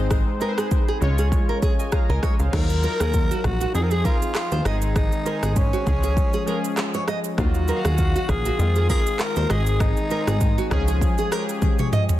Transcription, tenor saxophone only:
2.54 3.46 A#4 loud
3.45 3.75 F#4 medium
3.75 3.84 G#4 loud
3.83 3.92 A#4 medium
3.91 4.07 G#4 loud
4.05 4.35 F4 loud
4.36 4.68 F4 loud
4.66 4.96 D#4 medium
4.96 5.58 D#4 medium
5.57 7.08 C#4 medium
7.39 8.31 F#4 loud
8.29 8.89 G#4 loud
8.90 9.22 G#4 loud
9.20 9.52 A#4 loud
9.50 9.82 G#4 loud
9.81 11.02 D#4 loud

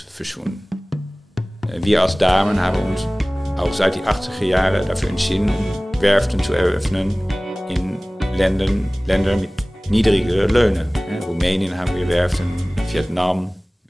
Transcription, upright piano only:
2.74 2.92 F#4 medium
2.74 2.93 A4 medium
2.74 2.93 C#5 medium
2.74 2.93 F#5 loud
3.65 3.84 F#4 medium
3.65 3.84 A4 medium
3.65 3.84 C#5 medium
3.65 3.84 F#5 medium
3.90 4.05 F#4 medium
3.90 4.06 A4 medium
3.90 4.06 C#5 medium
3.90 4.06 F#5 medium
4.36 4.45 C#5 soft
4.36 4.44 F#5 soft
4.56 4.75 F#4 medium
4.56 4.75 A4 medium
4.56 4.75 C#5 medium
4.56 4.75 F#5 loud
5.48 5.66 F#4 medium
5.48 5.66 A4 medium
5.48 5.66 C#5 medium
5.48 5.67 F#5 loud
6.39 6.57 F#4 medium
6.39 6.57 B4 medium
6.39 6.58 D5 medium
6.39 6.58 F#5 medium
7.29 7.48 F#4 medium
7.29 7.48 B4 medium
7.29 7.48 D5 medium
7.29 7.49 F#5 medium
7.55 7.70 F#4 medium
7.55 7.70 B4 medium
7.55 7.70 D5 medium
7.55 7.70 F#5 medium
8.01 8.09 D5 soft
8.01 8.09 F#5 soft
8.21 8.39 F#4 medium
8.21 8.39 B4 medium
8.21 8.40 D5 medium
8.21 8.40 F#5 loud
9.12 9.31 F#4 medium
9.12 9.31 B4 medium
9.12 9.31 D5 medium
9.12 9.31 F#5 medium
10.04 10.22 F#4 medium
10.04 10.22 A4 medium
10.04 10.23 C#5 medium
10.04 10.23 F#5 loud
10.95 11.13 F#4 medium
10.95 11.14 A4 medium
10.95 11.14 C#5 medium
10.95 11.14 F#5 loud
11.20 11.35 F#4 medium
11.20 11.35 A4 medium
11.20 11.35 C#5 medium
11.20 11.36 F#5 medium
11.67 11.75 C#5 soft
11.67 11.75 F#5 soft
11.87 12.05 F#4 medium
11.87 12.05 A4 medium
11.87 12.05 C#5 medium
11.87 12.05 F#5 loud
12.78 12.96 F#4 medium
12.78 12.96 A4 medium
12.78 12.96 C#5 medium
12.78 12.97 F#5 medium

